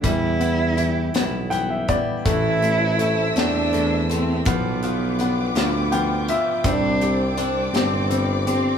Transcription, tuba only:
X:1
M:6/8
L:1/8
Q:3/8=55
K:G
V:1 name="Tuba" clef=bass
E,,3 B,,,2 z | A,,,3 E,,3 | B,,,3 D,,2 z | C,,3 G,,,3 |]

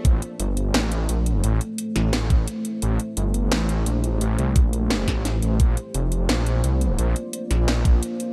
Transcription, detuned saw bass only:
X:1
M:4/4
L:1/8
Q:1/4=173
K:Aphr
V:1 name="Detuned saw bass" clef=bass
A,,, z G,,,2 A,,,2 B,,,2 | A,,, z2 A,,,3 z2 | A,,, z G,,,2 A,,,2 B,,,2 | A,,, C,, B,,,3 A,,,2 A,,, |
B,,, z F,,,2 B,,,2 C,,2 | B,,, z2 B,,,3 z2 |]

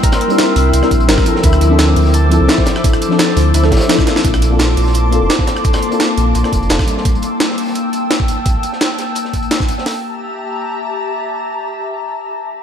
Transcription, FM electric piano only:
X:1
M:4/4
L:1/16
Q:1/4=171
K:Gdor
V:1 name="FM electric piano"
[G,CDEB]3 [G,CDEB]6 [G,CDEB]3 [G,CDEB]2 [F,CDEA]2- | [F,CDEA]3 [F,CDEA]6- [F,CDEA] [F,CDEA]6- | [F,CDEA]3 [F,CDEA]6 [F,CDEA]3 [F,CDEA]2 [B,CDFA]2- | [B,CDFA]2 z [B,CDFA]6- [B,CDFA] [B,CDFA]6- |
[B,CDFA]3 [B,CDFA]6 [B,CDFA]3 [B,CDFA]2 [G,B,DEA]2- | [G,B,DEA]2 z12 z2 | z16 | z16 |
z16 |]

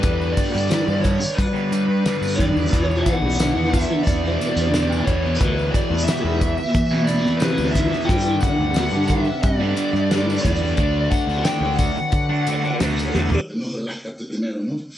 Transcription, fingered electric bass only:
X:1
M:4/4
L:1/16
Q:1/4=89
K:Em
V:1 name="Fingered electric bass" clef=bass
E,,2 z G,, z G,,2 z G,4- G, G,, F,, E,, | E,,2 z B,,,2 E,,2 z E,,2 z E,,3 E,,2 | D,,2 z E,, z E,,2 z E,4- E, D,,2 z | G,,2 z D,,2 G,,2 z G,,2 z G,,3 E,,2 |
D,,2 z D,, z D,,2 z D,4 D,,2 E,,2 |]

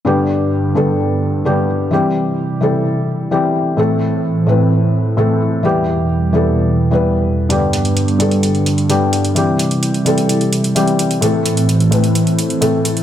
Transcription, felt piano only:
X:1
M:4/4
L:1/16
Q:1/4=129
K:G
V:1 name="Felt piano" clef=bass
[G,,D,G,B,G]6 [G,,D,G,B,A]6 [G,,D,G,B,G]4 | [E,G,CG]6 [E,G,CA]6 [E,G,CG]4 | [A,,E,A,CA]6 [A,,E,A,CB]6 [A,,E,A,CA]4 | [E,G,B,G]6 [E,G,B,A]4- [E,G,B,A] [E,G,B,B]4- [E,G,B,B] |
[G,,D,G,B,G]6 [G,,D,G,B,A]6 [G,,D,G,B,G]4 | [E,G,CG]6 [E,G,CA]6 [E,G,CG]4 | [A,,E,A,CA]6 [A,,E,A,CB]6 [A,,E,A,CA]4 |]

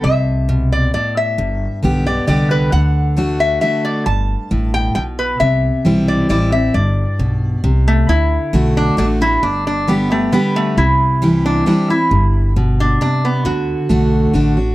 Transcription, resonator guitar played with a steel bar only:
X:1
M:3/4
L:1/8
Q:1/4=134
K:G
V:1 name="Resonator guitar played with a steel bar"
e3 d d e- | e2 z d d B | f3 e e d | a3 g g B |
e3 d d e | d4- d A, | E3 D D E | D D B, A, B, A, |
E3 D D E- | E2 z D D B, | F6 |]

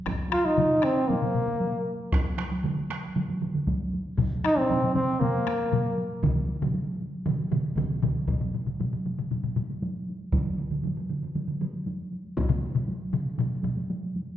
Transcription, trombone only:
X:1
M:4/4
L:1/16
Q:1/4=117
K:none
V:1 name="Trombone"
z2 F _E3 C2 _B,6 z2 | z16 | z2 _E C3 C2 _B,6 z2 | z16 |
z16 | z16 | z16 |]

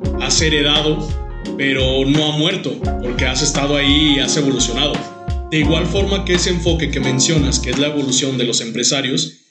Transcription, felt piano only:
X:1
M:4/4
L:1/8
Q:"Swing 16ths" 1/4=86
K:Ebm
V:1 name="Felt piano"
[G,A,D_F=F]3 z [F,G,A,DE]3 z | [G,A,Df]3 z [G,A,DF]3 z | [A,C=DF]3 z [A,CDF]3 z |]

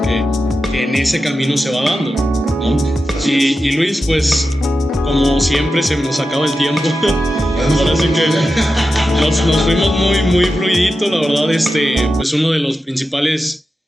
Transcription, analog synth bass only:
X:1
M:4/4
L:1/16
Q:"Swing 16ths" 1/4=98
K:Bdor
V:1 name="Analog synth bass" clef=bass
B,,,4 F,,, z8 z B,,, z | C,,4 G,,, z4 z G,,, C,,4- C,, | E,,,4 B,,, z8 z E,,, z | F,,,4 C,, z3 C,,6 F,,, z |
B,,,4 F,,, z8 z B,,, z |]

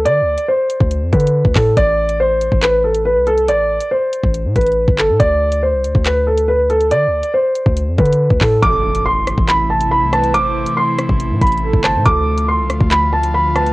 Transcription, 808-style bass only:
X:1
M:4/4
L:1/16
Q:1/4=140
K:Am
V:1 name="808-style bass" clef=bass
D,3/2 D,,3/2 z4 D,,2 F,, D,3 D,, A,,2 | A,,,6- A,,, A,,,6 C,,3 | A,,,3 z4 A,,,2 A,, A,,,3 G,,,2 A,, | D,,4- D,, C,, D,, D,,8- D,, |
D,3/2 D,,3/2 z4 D,,2 F,, D,3 D,, A,,2 | A,,,6- A,,, A,,,6 C,,3 | A,,,3 z4 A,,,2 A,, A,,,3 G,,,2 A,, | D,,4- D,, C,, D,, D,,8- D,, |]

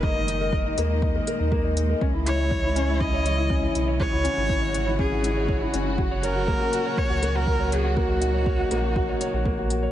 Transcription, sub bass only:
X:1
M:4/4
L:1/16
Q:1/4=121
K:C#dor
V:1 name="Sub bass" clef=bass
F,,,4- F,,, z D,,3 z2 D,,4 z | C,,12- C,, z B,,,2 | z C,, z G,,,8- G,,,2 z F,,,2- | F,,,4 z4 z C,,6- C,,- |
C,,4- C,, z A,,,3 z2 A,,,4 z |]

